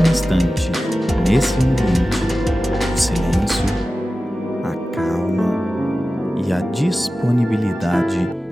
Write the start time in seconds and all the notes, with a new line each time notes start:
Already playing: G1 D#3 G3 G4 A#4 C5 D5
0.00 D#5
0.05 G3, snare, closed hi-hat, ride
0.22 C5, closed hi-hat, ride
0.32 A#1
0.40 G4, closed hi-hat, ride
0.57 G4, kick, closed hi-hat, ride
0.66 ride
0.74 A#4, snare, closed hi-hat, ride
0.92 G4, closed hi-hat, ride
1.00 snare
1.08 G1 F3 G3 A#3 G4 A4 A#4 F5 A5, kick, closed hi-hat, ride
1.18 cross-stick
1.26 C5, closed hi-hat, ride
1.34 G3 G4 A#4 F5 A5, cross-stick, snare
1.43 G4, snare, closed hi-hat, ride
1.52 snare
1.60 G4, kick, closed hi-hat, ride
1.70 A#1
1.78 A#4, closed hi-hat, ride
1.86 G1, snare
1.95 G4, kick, closed hi-hat, ride
2.12 G3, snare, closed hi-hat, ride
2.21 cross-stick, snare
2.29 G1 C5, snare, closed hi-hat, ride
2.39 snare
2.46 G1 G3 G4 A4 A#4 F5, kick, closed hi-hat, ride
2.64 G4, closed hi-hat, ride
2.71 G3 G4 A#4 F5 A5, cross-stick, snare
2.81 A#4, snare, closed hi-hat, ride
2.98 G4, kick, closed hi-hat, ride
3.08 A#1, cross-stick
3.15 F1 G3, closed hi-hat, ride
3.32 G1 G3 G4 A4 A#4 D5 G5, kick, closed hi-hat, ride
3.42 ride
3.50 G1 G4, snare, closed hi-hat
3.59 G3 G4 A4 A#4 F5, kick
3.67 A4, snare, closed hi-hat, ride
3.76 snare
3.83 G3 C4 D#4 G4 A#4 C5 D5 D#5 D6, crash
5.05 open hi-hat
6.43 open hi-hat
6.59 G3 A#3 G4 A4 A#4 F5 A5
7.81 open hi-hat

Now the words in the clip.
instante, nesse ambiente, o silêncio, a calma e a disponibilidade